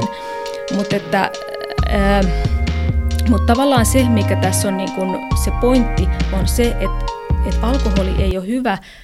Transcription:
Already playing: flute section A#4 C#5
0.02 flute section G#4, synth bell A#5, closed hi-hat
0.46 closed hi-hat
0.68 closed hi-hat
0.73 closed hi-hat
0.79 closed hi-hat
0.85 closed hi-hat
0.90 snare, closed hi-hat
1.34 closed hi-hat
1.78 808-style bass G#1, flute section C5 F5, synth bell D#6, kick, closed hi-hat
2.22 closed hi-hat
2.45 808-style bass D#2, kick, closed hi-hat
2.67 snare, closed hi-hat
2.89 808-style bass D#2, kick
3.11 closed hi-hat
3.33 synth bell C#6
3.55 flute section C4 D#5 G5 A#5, synth bell C6, closed hi-hat
3.77 808-style bass G2, kick
3.98 closed hi-hat
4.21 closed hi-hat
4.43 snare, closed hi-hat
4.87 closed hi-hat
5.09 synth bell A#5
5.31 808-style bass D#1, flute section D#4 A#4 C#5 F5, synth bell C#6, kick, closed hi-hat
5.75 closed hi-hat
5.97 808-style bass A#1, kick, closed hi-hat
6.20 snare, closed hi-hat
6.42 808-style bass D#1, kick
6.64 closed hi-hat
6.85 synth bell C6
7.08 flute section G#4, synth bell A#5, closed hi-hat
7.30 808-style bass A#1, kick
7.52 closed hi-hat
7.74 closed hi-hat
7.79 closed hi-hat
7.85 closed hi-hat
7.90 closed hi-hat
7.96 808-style bass C#2, snare, closed hi-hat
8.07 808-style bass A#1
8.18 808-style bass A#1, kick

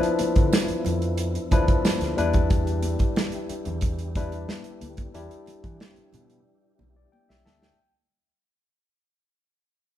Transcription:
Already playing: tine electric piano F3 D4 E4 B4, tonewheel organ F3 B3 E4
0.03 closed hi-hat
0.19 muted fingered electric bass stroke, closed hi-hat, muted conga
0.36 fingered electric bass D3, kick, closed hi-hat
0.53 snare, tambourine, high conga
0.68 muted fingered electric bass stroke, closed hi-hat
0.85 fingered electric bass F2, closed hi-hat, low conga
1.02 closed hi-hat
1.18 closed hi-hat
1.35 closed hi-hat
1.51 fingered electric bass D2, tine electric piano F3 D4 E4 B4, kick, closed hi-hat, muted conga, low conga
1.68 kick, closed hi-hat
1.85 snare, tambourine, high conga
2.01 fingered electric bass D2, snare, closed hi-hat
2.17 fingered electric bass E2, tine electric piano G3 D4 E4 B4, tonewheel organ D4 G4, closed hi-hat, high conga
2.33 kick, closed hi-hat, high conga
2.50 kick, closed hi-hat
2.67 closed hi-hat
2.82 closed hi-hat, muted conga
2.99 kick, closed hi-hat
3.16 snare, high conga
3.32 closed hi-hat
3.50 muted fingered electric bass stroke, closed hi-hat
3.65 fingered electric bass E2, closed hi-hat, low conga
3.81 kick, closed hi-hat
3.99 closed hi-hat
4.15 tine electric piano G3 D4 E4 B4, kick, closed hi-hat, muted conga
4.32 closed hi-hat
4.48 snare, high conga
4.64 closed hi-hat
4.81 fingered electric bass D2, closed hi-hat, high conga
4.97 kick, closed hi-hat, high conga
5.14 fingered electric bass E2, tine electric piano G3 D4 E4 G4, closed hi-hat, muted conga
5.31 closed hi-hat
5.46 muted fingered electric bass stroke, closed hi-hat, muted conga
5.64 fingered electric bass E3, kick, closed hi-hat
5.80 snare, high conga
5.96 muted fingered electric bass stroke, closed hi-hat
6.13 fingered electric bass B2, closed hi-hat, low conga
6.30 closed hi-hat
6.79 fingered electric bass B1, muted conga, low conga
6.96 tine electric piano D5
7.12 tine electric piano G5, high conga
7.29 fingered electric bass B1, tine electric piano E5, snare
7.46 fingered electric bass D2, tine electric piano E5 A5, snare, high conga
7.62 tine electric piano G5, snare

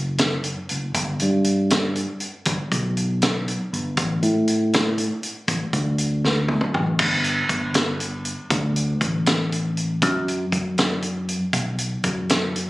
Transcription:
Already playing: fingered electric bass F#1
0.18 snare, closed hi-hat
0.44 closed hi-hat
0.69 fingered electric bass F#1, closed hi-hat
0.95 fingered electric bass G1, kick, closed hi-hat
1.20 fingered electric bass G2, closed hi-hat
1.44 closed hi-hat
1.70 snare, closed hi-hat
1.96 closed hi-hat
2.20 closed hi-hat
2.45 fingered electric bass G1, kick, closed hi-hat
2.72 fingered electric bass B1, kick, closed hi-hat
2.97 closed hi-hat
3.22 snare, closed hi-hat
3.48 closed hi-hat
3.73 fingered electric bass G1, closed hi-hat
3.97 fingered electric bass A1, kick, closed hi-hat
4.23 fingered electric bass A2, closed hi-hat
4.48 closed hi-hat
4.73 snare, closed hi-hat
4.98 closed hi-hat
5.23 closed hi-hat
5.48 fingered electric bass A1, kick, closed hi-hat
5.73 fingered electric bass D2, kick, closed hi-hat
5.98 closed hi-hat
6.25 snare
6.48 high tom
6.61 mid tom
6.74 fingered electric bass A1, mid tom
6.99 fingered electric bass G1, kick, crash
7.24 closed hi-hat
7.49 fingered electric bass G1, kick, closed hi-hat
7.74 snare, closed hi-hat
8.00 closed hi-hat
8.25 closed hi-hat
8.50 fingered electric bass D2, kick, closed hi-hat
8.76 closed hi-hat
9.01 fingered electric bass A1, kick, closed hi-hat
9.26 snare, closed hi-hat
9.52 closed hi-hat
9.77 closed hi-hat
10.02 fingered electric bass F#2, kick, closed hi-hat
10.28 closed hi-hat
10.52 fingered electric bass F#2, kick, closed hi-hat
10.78 snare, closed hi-hat
11.02 closed hi-hat
11.29 closed hi-hat
11.53 fingered electric bass B1, kick, closed hi-hat
11.78 closed hi-hat
12.04 fingered electric bass F#2, kick, closed hi-hat
12.29 snare, closed hi-hat
12.56 closed hi-hat

